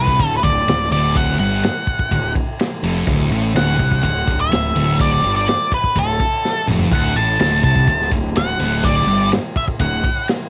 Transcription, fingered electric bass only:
0.00 0.17 C2 medium
0.19 0.41 D1 medium
0.43 0.64 D1 medium
0.65 0.88 D1 medium
0.90 1.35 D1 medium
1.38 1.61 G1 medium
2.11 2.33 D1 medium
2.82 3.05 F1 medium
3.07 3.29 D1 loud
3.31 3.54 A1 medium
3.56 3.78 D1 medium
3.79 4.02 C2 medium
4.03 4.26 D1 medium
4.28 4.50 D1 medium
4.52 4.74 D1 medium
4.75 5.20 D1 loud
5.24 5.46 G1 loud
5.96 6.18 D1 medium
6.68 6.90 F1 medium
6.91 7.14 D1 medium
7.16 7.38 A1 medium
7.39 7.62 D1 medium
7.64 7.86 C2 medium
7.88 8.10 D1 medium
8.12 8.34 D1 medium
8.35 8.58 D1 medium
8.59 9.04 D1 medium
9.06 9.29 G1 loud
9.80 10.02 D1 medium

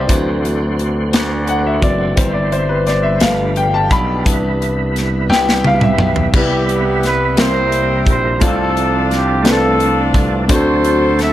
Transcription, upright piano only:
0.00 0.07 E3 soft
0.00 0.11 B3 medium
0.00 0.57 C5 medium
0.00 0.12 D5 medium
0.00 0.11 D#5 medium
0.00 0.11 E5 medium
0.00 0.11 F5 medium
0.00 0.11 G5 medium
0.00 0.11 G#5 medium
0.00 0.11 A5 medium
0.07 1.09 E3 soft
0.07 1.09 F#3 soft
0.07 1.10 C4 medium
1.49 1.65 F#5 medium
1.67 1.84 E5 medium
1.81 2.14 E3 soft
1.81 2.14 F#3 soft
1.81 2.14 C4 soft
1.81 2.19 D5 medium
2.15 2.63 E3 medium
2.15 2.63 G3 soft
2.15 2.64 C4 medium
2.15 2.31 C5 medium
2.29 2.34 E5 medium
2.34 2.52 D5 medium
2.52 2.70 C5 medium
2.69 2.88 B4 medium
2.87 3.05 D5 medium
3.03 3.22 E5 medium
3.21 4.22 F3 medium
3.21 4.22 A3 soft
3.21 4.22 B3 medium
3.21 3.58 F5 medium
3.57 3.73 G5 medium
3.74 3.92 A5 medium
3.92 4.57 B5 medium
4.24 6.29 E3 soft
4.24 6.30 B3 soft
4.24 6.30 D4 medium
5.30 5.66 G5 loud
5.67 5.73 F5 medium
5.75 5.82 F5 medium
5.83 6.31 E5 medium
6.34 7.35 C3 medium
6.34 7.23 G3 medium
6.34 7.23 B3 medium
6.34 7.23 E4 medium
6.34 7.24 B4 medium
7.37 8.38 C3 medium
7.37 8.26 G3 medium
7.37 8.26 A#3 medium
7.37 8.27 C4 medium
7.37 8.26 E4 medium
7.37 8.27 A#4 medium
8.41 9.42 C3 medium
8.41 9.30 A3 medium
8.41 9.30 C4 medium
8.41 9.30 D4 medium
8.41 9.30 F4 medium
8.41 9.30 C5 medium
9.43 10.33 A3 medium
9.43 10.33 C4 medium
9.43 10.33 D4 medium
9.43 10.33 F4 medium
9.43 10.34 B4 medium
10.48 11.33 D3 medium
10.48 11.33 A3 medium
10.48 11.33 C4 medium
10.48 11.33 D4 medium
10.48 11.33 F#4 medium
10.48 11.33 C5 medium

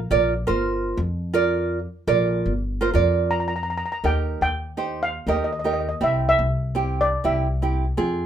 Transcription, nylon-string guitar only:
0.11 0.33 F4 medium
0.11 0.33 A#4 medium
0.11 0.33 D5 medium
0.47 0.99 F4 medium
0.47 0.99 A#4 medium
0.47 0.99 C5 medium
1.34 1.78 F4 medium
1.34 1.78 A#4 medium
1.34 1.79 D5 medium
2.08 2.52 F4 medium
2.08 2.52 A#4 medium
2.08 2.52 D5 medium
2.81 2.89 F4 medium
2.81 2.89 A#4 medium
2.81 2.89 C5 medium
2.94 3.52 F4 medium
2.94 3.53 A#4 medium
2.94 3.53 D5 medium
4.04 4.49 D#4 medium
4.04 4.49 G4 medium
4.04 4.49 A#4 medium
4.77 5.07 D#4 medium
4.77 5.08 G4 medium
4.77 5.08 C5 medium
5.27 5.50 D#4 medium
5.27 5.50 G4 medium
5.27 5.50 A#4 medium
5.64 5.87 D#4 medium
5.64 5.87 G4 medium
5.64 5.87 A#4 medium
6.01 6.45 C4 medium
6.01 6.46 E4 medium
6.01 6.46 G4 medium
6.75 7.05 C4 medium
6.75 7.05 E4 medium
6.75 7.05 G4 medium
7.24 7.46 C4 medium
7.24 7.47 E4 medium
7.24 7.47 G4 medium
7.62 7.84 C4 medium
7.62 7.84 E4 medium
7.62 7.84 G4 medium
7.97 8.26 C4 medium
7.97 8.26 F4 medium
7.97 8.26 G#4 medium

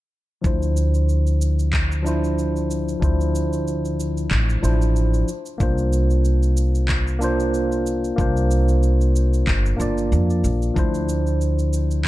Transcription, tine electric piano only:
0.41 2.01 F3 medium
0.41 2.01 D4 medium
0.41 2.02 E4 medium
0.46 2.03 C5 medium
2.03 2.97 F3 medium
2.03 2.98 D4 medium
2.03 2.99 E4 medium
2.08 3.00 C5 medium
3.00 4.59 F3 medium
3.00 4.60 D4 medium
3.00 4.60 E4 medium
3.05 4.61 C5 medium
4.62 5.26 F3 medium
4.62 5.26 D4 medium
4.62 5.26 E4 medium
4.62 5.27 C5 loud
5.58 7.17 A#3 medium
5.58 7.18 D4 medium
5.58 7.19 F4 medium
5.63 7.19 C5 medium
7.19 8.14 A#3 medium
7.19 8.14 D4 medium
7.19 8.15 F4 medium
7.24 8.16 C5 loud
8.16 9.75 A#3 medium
8.16 9.76 D4 medium
8.16 9.77 F4 medium
8.21 9.77 C5 medium
9.76 10.71 A#3 medium
9.76 10.72 D4 medium
9.76 10.73 F4 medium
9.81 10.74 D5 medium
10.74 12.07 F3 medium
10.74 12.07 D4 medium
10.74 12.07 E4 medium
10.79 12.07 C5 medium

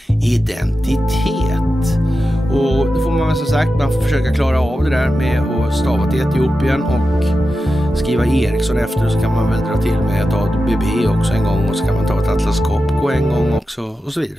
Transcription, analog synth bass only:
0.09 0.21 A1 medium
0.22 0.34 A1 medium
0.35 0.47 A1 medium
0.61 0.85 A1 medium
0.87 1.11 A1 medium
1.13 1.25 A1 medium
1.39 1.63 A1 medium
1.65 1.89 A1 medium
1.92 2.16 A1 loud
2.18 2.30 A1 loud
2.31 2.43 A1 medium
2.44 2.56 A1 medium
2.70 2.94 A1 medium
2.96 3.20 A1 medium
3.22 3.34 A1 loud
3.48 3.72 A1 medium
3.74 3.98 A1 medium
4.00 4.24 A1 loud
4.26 4.38 D2 loud
4.39 4.51 D2 medium
4.53 4.65 D2 medium
4.79 5.03 D2 medium
5.05 5.29 D2 medium
5.31 5.43 D2 loud
5.57 5.81 D2 medium
5.83 6.07 D2 loud
6.09 6.33 D2 loud
6.35 6.47 D2 medium
6.48 6.60 D2 medium
6.61 6.73 D2 medium
6.87 7.11 D2 medium
7.13 7.37 D2 medium
7.39 7.51 D2 medium
7.66 7.90 D2 medium
7.92 8.04 D1 medium
8.18 8.42 D2 medium
8.44 8.56 A1 medium
8.57 8.69 A1 medium
8.70 8.82 A1 medium
8.96 9.20 A1 medium
9.22 9.46 A1 medium
9.48 9.60 A1 medium
9.74 9.98 A1 medium
10.00 10.24 A1 medium
10.26 10.50 A1 loud
10.53 10.65 A1 loud
10.66 10.78 A1 medium
10.79 10.91 A1 medium
11.05 11.29 A1 medium
11.31 11.55 A1 medium
11.57 11.69 A1 medium
11.83 12.07 A1 medium
12.09 12.33 A1 loud
12.35 12.59 A1 loud
12.61 12.73 D2 loud
12.74 12.86 D2 medium
12.87 12.99 D2 medium
13.13 13.37 D2 medium
13.39 13.59 D2 medium

